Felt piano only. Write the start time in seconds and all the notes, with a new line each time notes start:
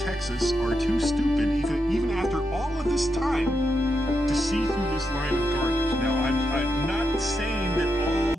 Already playing: G4
0.41 F4
0.71 E4
1.02 D4
1.63 E4
1.93 F4
2.23 G4
2.85 F4
3.16 E4
3.46 C4
4.08 D4
4.38 E4
4.69 G4
5.31 F4
5.61 E4
5.92 C4
6.53 D4
6.84 E4
7.14 G4
7.76 F4
8.07 E4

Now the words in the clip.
Texas are too stupid, even even after all of this time, to see through this line of garbage. Now, I'm I'm not saying that all